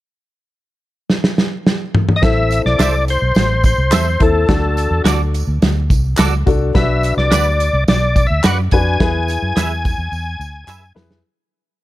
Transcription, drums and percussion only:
1.10 snare
1.24 snare
1.38 snare
1.67 snare
1.95 mid tom
2.09 mid tom
2.23 kick, snare, closed hi-hat
2.51 closed hi-hat, tambourine
2.66 snare
2.80 snare, clap, closed hi-hat, tambourine
3.08 closed hi-hat, tambourine
3.35 snare, closed hi-hat, tambourine
3.64 kick, closed hi-hat, tambourine
3.92 snare, clap, closed hi-hat, tambourine
4.20 kick, closed hi-hat
4.49 kick, snare, closed hi-hat
4.77 closed hi-hat, tambourine
5.05 snare, clap, closed hi-hat, tambourine
5.34 closed hi-hat, tambourine
5.62 snare, closed hi-hat, tambourine
5.90 kick, closed hi-hat, tambourine
6.17 snare, clap, closed hi-hat, tambourine
6.47 kick, closed hi-hat, tambourine
6.75 kick, snare, closed hi-hat
7.03 closed hi-hat, tambourine
7.18 snare
7.31 snare, clap, closed hi-hat, tambourine
7.60 closed hi-hat, tambourine
7.88 snare, closed hi-hat, tambourine
8.16 kick, closed hi-hat, tambourine
8.44 snare, clap, closed hi-hat, tambourine
8.71 kick, closed hi-hat, tambourine
9.00 kick, snare, closed hi-hat
9.28 closed hi-hat, tambourine
9.56 snare, clap, closed hi-hat, tambourine
9.85 kick, closed hi-hat, tambourine
10.13 tambourine
10.41 tambourine
10.68 clap, tambourine
10.97 snare, tambourine
11.11 snare

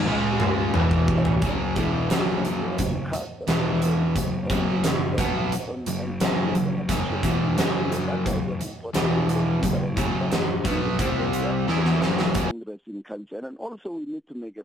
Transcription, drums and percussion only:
0.06 high tom
0.40 mid tom
0.74 mid tom
0.91 kick
1.08 kick
1.25 floor tom
1.42 kick, closed hi-hat
1.76 kick, closed hi-hat
2.10 snare, closed hi-hat
2.45 closed hi-hat
2.78 kick, closed hi-hat
3.13 closed hi-hat
3.48 snare, closed hi-hat
3.82 closed hi-hat
4.16 kick, closed hi-hat
4.50 kick, closed hi-hat
4.84 snare, closed hi-hat
5.18 kick, closed hi-hat
5.52 closed hi-hat
5.86 closed hi-hat
6.20 snare, closed hi-hat
6.55 closed hi-hat
6.89 kick, closed hi-hat
7.23 kick, closed hi-hat
7.58 snare, closed hi-hat
7.92 closed hi-hat
8.26 kick, closed hi-hat
8.61 closed hi-hat
8.94 snare, closed hi-hat
9.29 closed hi-hat
9.63 kick, closed hi-hat
9.97 kick, closed hi-hat
10.32 snare, closed hi-hat
10.65 kick, closed hi-hat
10.99 kick, closed hi-hat
11.33 closed hi-hat
11.68 snare
11.85 snare
12.02 snare
12.19 snare
12.35 kick, closed hi-hat

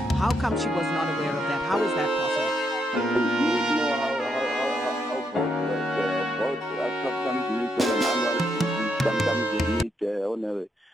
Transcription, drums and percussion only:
0.10 floor tom
0.30 floor tom
7.80 snare
8.01 snare
8.40 high tom
8.61 high tom
9.00 mid tom
9.20 mid tom
9.60 floor tom

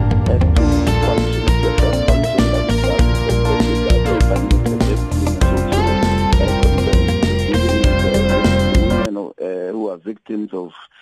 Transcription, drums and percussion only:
0.11 mid tom
0.26 floor tom
0.41 floor tom
0.56 kick, crash
0.72 closed hi-hat
0.87 closed hi-hat
1.02 closed hi-hat
1.18 snare
1.33 closed hi-hat
1.48 kick, closed hi-hat
1.63 closed hi-hat
1.78 kick, closed hi-hat
1.93 closed hi-hat
2.08 kick, closed hi-hat
2.24 closed hi-hat
2.39 snare
2.54 closed hi-hat
2.69 open hi-hat
2.84 closed hi-hat
2.99 kick, closed hi-hat
3.15 closed hi-hat
3.30 closed hi-hat
3.45 closed hi-hat
3.60 snare
3.75 closed hi-hat
3.90 kick, closed hi-hat
4.06 closed hi-hat
4.21 kick, closed hi-hat
4.36 closed hi-hat
4.51 kick, closed hi-hat
4.66 closed hi-hat
4.81 snare
4.96 closed hi-hat
5.12 open hi-hat
5.26 closed hi-hat
5.41 kick, closed hi-hat
5.57 closed hi-hat
5.72 closed hi-hat
5.87 closed hi-hat
6.03 snare
6.18 closed hi-hat
6.33 kick, closed hi-hat
6.48 closed hi-hat
6.63 kick, closed hi-hat
6.78 closed hi-hat
6.93 kick, closed hi-hat
7.08 closed hi-hat
7.23 snare
7.39 closed hi-hat
7.54 open hi-hat
7.69 closed hi-hat
7.84 kick, closed hi-hat
7.99 closed hi-hat
8.14 closed hi-hat
8.29 closed hi-hat
8.44 snare
8.59 closed hi-hat
8.74 kick, closed hi-hat
8.90 closed hi-hat

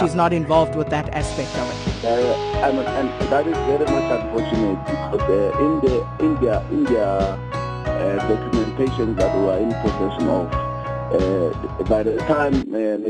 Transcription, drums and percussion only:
0.20 closed hi-hat
0.53 kick, snare
0.70 high tom
0.87 mid tom
1.04 floor tom
1.20 kick, crash
1.54 floor tom, ride
1.87 kick, snare, ride
2.20 ride
2.53 kick, ride
2.87 floor tom, ride
3.20 kick, snare, ride
3.54 floor tom, ride
3.70 floor tom
3.87 kick, ride
4.20 floor tom, ride
4.54 kick, snare, ride
4.86 ride
5.20 kick, ride
5.54 floor tom, ride
5.86 kick, snare, ride
6.20 floor tom, ride
6.36 floor tom
6.53 kick, ride
6.86 floor tom, ride
7.20 kick, snare, ride
7.53 ride
7.86 kick, ride
8.20 floor tom, ride
8.53 kick, snare, ride
8.86 floor tom, ride
9.03 floor tom
9.20 kick, ride
9.53 floor tom, ride
9.86 kick, snare, ride
10.19 ride
10.53 kick, ride
10.86 ride
11.19 kick, snare, ride
11.53 floor tom, ride
11.69 floor tom
11.86 kick, ride
12.20 floor tom, ride
12.53 kick, snare, ride

